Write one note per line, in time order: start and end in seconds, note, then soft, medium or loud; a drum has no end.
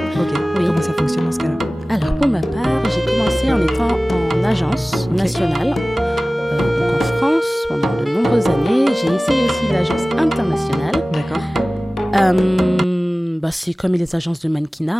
0.00 0.92 F2 medium
0.00 0.14 D#4 medium
0.14 0.49 D#3 medium
0.14 0.49 D#4 medium
0.14 1.77 G#4 medium
0.14 0.49 D#5 medium
0.14 high bongo soft
0.14 high conga medium
0.35 high bongo medium
0.35 high conga soft
0.35 high timbale medium
0.56 0.90 G#3 medium
0.56 0.91 G#4 medium
0.56 0.91 C5 medium
0.56 high conga soft
0.56 high timbale medium
0.77 high bongo medium
0.77 high conga medium
0.97 1.56 E2 medium
0.97 1.32 G#3 medium
0.97 1.32 G#4 medium
0.97 1.32 B4 medium
0.97 high bongo soft
0.97 high conga soft
0.97 high timbale medium
1.18 high bongo medium
1.18 high conga soft
1.39 1.56 E3 medium
1.39 1.56 E4 medium
1.39 1.57 E5 medium
1.39 high bongo soft
1.39 high conga soft
1.39 high timbale medium
1.60 2.58 D#2 medium
1.60 1.95 G#3 medium
1.60 1.95 G#4 medium
1.60 1.95 B4 medium
1.60 high bongo soft
1.60 low bongo medium
1.60 high conga medium
1.60 high timbale medium
1.81 high bongo soft
2.01 2.36 D#3 medium
2.01 2.36 D#4 medium
2.01 2.36 D#5 medium
2.01 high bongo medium
2.01 high conga soft
2.23 high conga soft
2.23 high timbale medium
2.43 2.60 G3 medium
2.43 2.61 G4 medium
2.43 2.61 A#4 medium
2.43 high bongo medium
2.43 high conga medium
2.64 3.23 A#1 medium
2.64 2.98 D#3 medium
2.64 2.98 D#4 medium
2.64 2.88 G4 medium
2.64 2.99 D#5 medium
2.64 high bongo soft
2.64 high timbale medium
2.85 3.07 C5 loud
2.85 high bongo medium
2.85 high conga soft
2.85 high timbale medium
3.06 3.40 G3 medium
3.06 3.40 G4 medium
3.06 3.40 A#4 medium
3.06 3.50 C5 loud
3.06 high bongo soft
3.06 high conga soft
3.26 4.24 C2 medium
3.26 high bongo soft
3.26 low bongo medium
3.26 high conga medium
3.26 high timbale medium
3.26 low timbale medium
3.48 3.82 D#3 medium
3.48 3.82 D#4 medium
3.48 3.71 A#4 medium
3.48 3.82 D#5 medium
3.48 high bongo soft
3.68 4.93 A4 medium
3.68 high bongo medium
3.68 high conga soft
3.68 high timbale medium
3.89 4.23 G3 medium
3.89 4.24 A#3 medium
3.89 4.23 G4 medium
3.89 high conga soft
3.89 high timbale medium
4.10 high bongo medium
4.10 high conga medium
4.30 4.89 B1 medium
4.30 4.64 F#3 medium
4.30 4.64 F#4 medium
4.30 4.65 A4 medium
4.30 high bongo soft
4.30 high conga soft
4.30 high timbale medium
4.51 high bongo medium
4.51 high conga soft
4.72 4.89 D#3 medium
4.72 4.89 D#4 medium
4.72 4.89 D#5 medium
4.72 high bongo soft
4.72 high timbale medium
4.92 5.90 A#1 medium
4.92 5.26 F#3 medium
4.92 5.26 F#4 medium
4.92 5.27 A4 medium
4.92 high bongo soft
4.92 low bongo medium
4.92 high conga medium
4.92 high timbale medium
4.92 low timbale medium
5.14 high bongo soft
5.34 5.68 F3 medium
5.34 5.68 F4 medium
5.34 5.78 F4 medium
5.34 5.69 F5 medium
5.34 high bongo medium
5.34 high conga soft
5.55 high conga soft
5.55 high timbale medium
5.75 5.92 A3 medium
5.75 5.93 A4 medium
5.75 5.98 A4 medium
5.75 5.93 A#4 medium
5.75 high bongo medium
5.75 high conga medium
5.96 6.55 D2 medium
5.96 6.31 F3 medium
5.96 6.31 F4 medium
5.96 8.04 A#4 loud
5.96 6.31 F5 medium
5.96 high bongo soft
5.96 high timbale medium
6.17 high bongo medium
6.17 high conga soft
6.17 high timbale medium
6.38 6.72 A#3 medium
6.38 6.73 A#4 medium
6.38 6.72 C5 medium
6.38 high bongo soft
6.38 high conga soft
6.59 6.97 A#1 medium
6.59 high bongo soft
6.59 low bongo medium
6.59 high conga medium
6.59 high timbale medium
6.59 low timbale medium
6.79 6.97 F3 medium
6.79 6.97 F4 medium
6.79 6.97 F5 medium
6.79 high bongo soft
7.00 7.16 A#1 loud
7.00 7.14 F4 medium
7.00 7.13 A4 medium
7.00 7.14 A#4 medium
7.00 high bongo medium
7.00 high conga medium
7.00 high timbale medium
7.83 7.98 A#1 medium
7.83 7.96 F4 medium
7.83 7.97 A4 medium
7.83 7.97 A#4 medium
7.83 high bongo medium
7.83 high conga medium
7.83 high timbale loud
8.06 8.48 A4 medium
8.24 8.40 A#1 medium
8.24 8.38 F4 medium
8.24 8.38 A4 medium
8.24 8.38 A#4 loud
8.24 high bongo loud
8.24 high conga loud
8.24 high timbale medium
8.45 8.61 A#1 medium
8.45 8.59 F4 medium
8.45 8.90 G4 medium
8.45 8.58 A4 medium
8.45 8.58 A#4 medium
8.45 high bongo medium
8.45 high conga medium
8.45 high timbale medium
8.66 8.83 G3 medium
8.66 8.83 G4 medium
8.66 8.84 G5 medium
8.66 high bongo medium
8.66 high conga soft
8.86 9.21 A#3 medium
8.86 9.21 A#4 medium
8.86 9.11 C5 medium
8.86 9.21 D5 medium
8.86 high bongo soft
8.86 high conga soft
8.86 high timbale medium
9.07 9.29 D5 loud
9.07 high bongo medium
9.07 high conga medium
9.07 low timbale medium
9.27 9.86 D#2 medium
9.27 9.62 A#3 medium
9.27 9.62 A#4 medium
9.27 9.73 C5 loud
9.27 9.62 D5 medium
9.27 high bongo soft
9.27 high conga medium
9.27 high timbale medium
9.48 high bongo medium
9.48 high conga soft
9.48 low conga medium
9.48 high timbale loud
9.69 10.03 A#3 medium
9.69 10.04 G4 medium
9.69 10.14 A4 medium
9.69 10.03 D5 medium
9.69 high conga soft
9.69 low conga medium
9.90 10.87 D#2 medium
9.90 high bongo soft
9.90 low bongo medium
9.90 high conga medium
9.90 high timbale medium
9.90 low timbale medium
10.11 10.45 A#3 medium
10.11 10.24 G4 medium
10.11 10.45 A#4 medium
10.11 10.45 C#5 medium
10.11 high bongo soft
10.11 high timbale medium
10.25 10.34 E4 medium
10.31 10.94 G4 medium
10.31 high bongo medium
10.31 high conga soft
10.31 high timbale medium
10.52 10.86 G3 medium
10.52 10.86 G4 medium
10.52 10.86 G5 medium
10.52 high bongo soft
10.52 high conga soft
10.73 high bongo medium
10.73 high conga medium
10.73 high timbale medium
10.73 low timbale medium
10.93 11.51 D#2 loud
10.93 11.27 A#3 medium
10.93 11.27 A#4 medium
10.93 11.27 C#5 medium
10.93 high conga loud
10.93 high timbale medium
11.14 high bongo medium
11.14 high conga soft
11.35 11.52 G3 medium
11.35 11.52 G4 medium
11.35 11.52 G5 medium
11.35 high conga soft
11.35 high timbale medium
11.55 12.53 G#1 medium
11.55 11.89 A#3 medium
11.55 11.89 A#4 medium
11.55 11.89 C#5 medium
11.55 high bongo soft
11.55 low bongo medium
11.55 high conga medium
11.55 high timbale medium
11.55 low timbale medium
11.76 high bongo soft
11.97 12.14 G#3 medium
11.97 12.14 G#4 medium
11.97 12.14 G#5 medium
11.97 high bongo medium
11.97 high conga soft
12.17 12.51 C4 medium
12.17 12.51 C5 medium
12.17 12.52 D#5 medium
12.17 high bongo soft
12.17 high conga soft
12.17 high timbale medium
12.38 high bongo medium
12.38 high conga loud
12.38 low timbale medium
12.58 12.84 D#2 loud
12.58 12.84 C4 medium
12.58 12.84 C5 medium
12.58 12.84 D#5 medium
12.58 high bongo soft
12.58 high conga loud
12.58 high timbale medium
12.79 high bongo medium
12.79 high conga soft
12.79 low conga medium
12.79 high timbale loud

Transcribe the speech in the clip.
Ok. Oui. Comment ça fonctionne dans ce cas-là? Alors pour ma part, j'ai commencé en étant en agence nationale, euh, donc en France pendant de nombreuses années. J'ai essayé aussi l'agence internationale. D'accord. Euh, bah, c'est comme les agences de mannequinat.